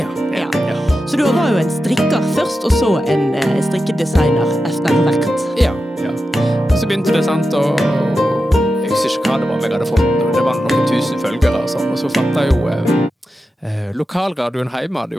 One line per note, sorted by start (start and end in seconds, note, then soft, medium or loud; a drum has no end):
0.00 0.16 F3 soft
0.00 1.20 A#3 medium
0.00 0.16 C4 medium
0.00 1.24 C4 soft
0.00 0.16 D4 medium
0.00 0.15 A#4 medium
0.00 0.54 C5 medium
0.00 1.22 C5 medium
0.16 0.52 F3 soft
0.16 0.53 C4 soft
0.16 0.53 D4 soft
0.16 0.52 A#4 soft
0.16 shaker soft
0.52 1.25 A#2 medium
0.52 1.24 D3 medium
0.52 1.24 F3 medium
0.52 1.24 C4 medium
0.52 1.25 A#4 medium
0.52 0.90 D5 loud
0.52 finger snap medium
0.52 shaker medium
0.89 1.58 D#5 medium
0.89 kick medium
0.89 shaker soft
1.23 1.96 D#3 medium
1.23 4.10 G3 medium
1.23 1.96 G3 medium
1.23 1.97 A#3 medium
1.23 4.11 D#4 medium
1.23 1.97 D#4 medium
1.23 1.98 A#4 medium
1.23 4.12 A#4 medium
1.23 shaker medium
1.62 shaker medium
1.97 2.34 D#3 medium
1.97 2.34 G3 medium
1.97 2.34 A#3 medium
1.97 2.34 D#4 medium
1.97 2.33 A#4 medium
1.97 2.35 D#5 medium
1.97 finger snap loud
1.97 shaker medium
2.34 2.69 A#3 soft
2.34 2.71 D#4 soft
2.34 2.70 A#4 medium
2.34 2.71 C5 medium
2.34 shaker soft
2.70 3.06 G3 medium
2.70 3.07 A#3 medium
2.70 3.06 D#4 soft
2.70 3.08 A#4 medium
2.70 3.05 A#4 medium
2.70 kick medium
2.70 shaker medium
3.06 3.43 A#3 soft
3.06 3.43 D#4 soft
3.06 4.20 G4 medium
3.06 3.43 A#4 soft
3.06 shaker soft
3.42 4.15 D#3 medium
3.42 4.16 G3 medium
3.42 4.16 A#3 medium
3.42 4.16 D#4 medium
3.42 4.16 A#4 medium
3.42 finger snap medium
3.42 shaker medium
3.78 shaker soft
3.99 shaker soft
4.13 4.87 A#2 medium
4.13 4.87 D3 medium
4.13 4.87 F3 medium
4.13 7.01 A#3 medium
4.13 7.02 C4 medium
4.13 4.87 C4 medium
4.13 4.88 D4 medium
4.13 4.89 A#4 medium
4.13 kick loud
4.13 shaker medium
4.17 4.90 A#4 medium
4.17 7.03 C5 medium
4.52 shaker soft
4.88 5.24 A#2 medium
4.88 5.25 D3 medium
4.88 5.25 F3 medium
4.88 5.24 C4 medium
4.88 5.23 D4 medium
4.88 5.22 A#4 medium
4.88 5.23 A#4 medium
4.88 finger snap medium
4.88 shaker medium
5.23 5.58 F3 soft
5.23 5.59 C4 soft
5.23 5.59 D4 soft
5.23 5.60 A#4 medium
5.23 6.36 C5 medium
5.23 shaker soft
5.59 5.96 F3 soft
5.59 5.97 C4 medium
5.59 5.96 D4 medium
5.59 5.96 A#4 medium
5.59 kick medium
5.59 shaker medium
5.97 6.33 F3 soft
5.97 6.33 C4 soft
5.97 6.34 D4 soft
5.97 6.33 A#4 soft
5.97 shaker soft
6.17 shaker soft
6.33 7.06 A#2 medium
6.33 7.05 D3 medium
6.33 7.06 F3 medium
6.33 7.07 C4 medium
6.33 7.07 A#4 medium
6.33 6.71 D5 medium
6.33 finger snap loud
6.33 shaker medium
6.70 7.39 D#5 medium
6.70 kick medium
6.70 shaker soft
7.04 7.79 D#3 medium
7.04 9.92 G3 medium
7.04 7.79 G3 medium
7.04 7.80 A#3 medium
7.04 9.93 D#4 medium
7.04 7.79 D#4 medium
7.04 7.81 A#4 medium
7.04 9.94 A#4 medium
7.04 shaker medium
7.43 shaker soft
7.63 shaker soft
7.78 8.15 D#3 medium
7.78 8.16 G3 medium
7.78 8.16 A#3 medium
7.78 8.16 D#4 medium
7.78 8.15 A#4 medium
7.78 8.16 D5 medium
7.78 finger snap loud
7.78 shaker medium
8.16 8.52 A#3 soft
8.16 8.52 D#4 soft
8.16 8.52 A#4 medium
8.16 8.53 C5 medium
8.16 shaker soft
8.52 8.88 G3 medium
8.52 8.89 A#3 medium
8.52 8.89 D#4 medium
8.52 8.90 A#4 medium
8.52 8.88 A#4 medium
8.52 kick medium
8.52 shaker medium
8.88 9.24 A#3 soft
8.88 9.24 D#4 soft
8.88 9.24 A#4 soft
8.88 9.99 C5 medium
8.88 shaker soft
9.24 9.96 D#3 medium
9.24 9.96 G3 medium
9.24 9.97 A#3 medium
9.24 9.97 D#4 medium
9.24 9.97 A#4 medium
9.24 finger snap loud
9.24 shaker medium
9.61 shaker medium
9.95 10.67 A#2 medium
9.95 10.67 D3 medium
9.95 10.67 F3 medium
9.95 12.82 A#3 medium
9.95 10.68 C4 medium
9.95 12.83 D4 medium
9.95 10.69 D4 medium
9.95 10.70 A#4 medium
9.95 12.84 C5 medium
9.95 kick loud
9.95 shaker medium
9.99 10.34 A#4 medium
10.33 10.70 C5 medium
10.33 shaker medium
10.53 shaker soft
10.68 11.05 A#2 medium
10.68 11.05 D3 medium
10.68 11.05 F3 medium
10.68 11.06 C4 medium
10.68 11.05 D4 medium
10.68 11.04 A#4 medium
10.68 11.42 C5 medium
10.68 finger snap loud
10.68 shaker medium
11.05 11.41 F3 soft
11.05 11.41 C4 soft
11.05 11.42 D4 soft
11.05 11.42 A#4 medium
11.05 shaker medium
11.26 shaker soft
11.42 11.78 F3 medium
11.42 11.78 C4 medium
11.42 11.77 D4 medium
11.42 11.76 A#4 medium
11.42 13.10 D5 medium
11.42 kick medium
11.42 shaker medium
11.77 12.14 F3 soft
11.77 12.14 C4 medium
11.77 12.14 D4 soft
11.77 12.14 A#4 medium
11.77 shaker medium
12.14 12.85 A#2 medium
12.14 12.86 D3 medium
12.14 12.87 F3 medium
12.14 12.87 C4 medium
12.14 12.87 D4 medium
12.14 12.88 A#4 medium
12.14 finger snap loud
12.14 shaker medium
12.51 kick medium
12.51 shaker soft
12.85 13.10 A#2 medium
12.85 13.10 D3 medium
12.85 13.10 F3 medium
12.85 13.10 A#3 medium
12.85 13.10 C4 medium
12.85 13.10 D4 medium
12.85 13.10 G4 medium
12.85 13.10 A#4 medium
12.85 shaker medium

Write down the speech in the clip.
Ja, ja, ja. Så du var jo en strikker først, og så en eh, strikkedesigner etter hvert. Ja, ja. Og så begynte det, sant, og jeg husker ikke hva det var jeg hadde fått. Det var noen tusen følgere og sånn, og så fatta jo eh, Lokalradioen hjemme hadde